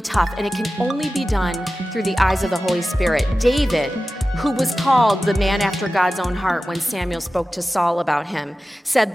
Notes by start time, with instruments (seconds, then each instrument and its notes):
0.14 synth arpeggio sound F#3, synth texture C#5, soft synth lead G#5, kick, closed hi-hat
0.27 high woodblock
0.52 synth arpeggio sound F#3, closed hi-hat
0.65 snare, closed hi-hat
0.78 synth arpeggio sound F#3
0.90 high woodblock
1.03 snare, closed hi-hat
1.09 soft synth lead G#5
1.16 synth arpeggio sound F#3, soft synth lead F#5, closed hi-hat
1.29 kick, closed hi-hat
1.41 synth arpeggio sound F#3
1.54 closed hi-hat
1.67 snare, closed hi-hat, high woodblock
1.79 synth arpeggio sound F#3
2.05 synth arpeggio sound F#3, closed hi-hat
2.17 soft synth lead E5, kick, closed hi-hat
2.21 kick
2.24 kick
2.27 kick, high woodblock
2.30 kick
2.33 kick
2.37 kick
2.40 synth arpeggio sound A3, kick
2.56 closed hi-hat
2.68 synth arpeggio sound A3, soft synth lead D#5, snare, closed hi-hat
2.94 kick
3.07 synth arpeggio sound A3, closed hi-hat, high woodblock
3.19 soft synth lead C#5, kick, snare, closed hi-hat
3.32 synth arpeggio sound A3, kick
3.45 soft synth lead B4
3.57 kick, closed hi-hat
3.70 synth arpeggio sound A3, snare, closed hi-hat, high woodblock
3.95 synth arpeggio sound A3, soft synth lead F#5
4.08 closed hi-hat
4.21 string machine F#3 E4 G#4, kick, closed hi-hat
4.34 synth arpeggio sound E3
4.46 high woodblock
4.59 synth arpeggio sound E3, closed hi-hat
4.72 soft synth lead E5, closed hi-hat
4.78 snare
4.97 synth arpeggio sound E3
5.10 snare, closed hi-hat, high woodblock
5.23 synth arpeggio sound E3, soft synth lead F#5, closed hi-hat
5.35 kick, closed hi-hat
5.61 synth arpeggio sound E3, closed hi-hat
5.73 soft synth lead G#5, snare, closed hi-hat
5.86 synth arpeggio sound E3, high woodblock
6.11 closed hi-hat
6.24 string machine D#3 C#4 B4, synth arpeggio sound B3, soft synth lead F#5, kick, closed hi-hat
6.50 synth arpeggio sound B3, high woodblock
6.62 closed hi-hat
6.75 snare, closed hi-hat
6.88 synth arpeggio sound B3
7.01 kick
7.13 synth arpeggio sound B3, closed hi-hat
7.26 kick, closed hi-hat, high woodblock
7.29 kick
7.31 kick
7.34 kick
7.36 kick
7.39 kick, closed hi-hat
7.51 synth arpeggio sound D#4
7.64 synth arpeggio sound F#4, kick
7.70 closed hi-hat
7.77 synth arpeggio sound F#3, snare, closed hi-hat
7.90 high woodblock
8.02 synth arpeggio sound B4
8.15 synth arpeggio sound B3
8.28 closed hi-hat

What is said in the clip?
tough, and it can only be done through the eyes of the Holy Spirit. David, who was called the man after God's own heart when Samuel spoke to Saul about him, said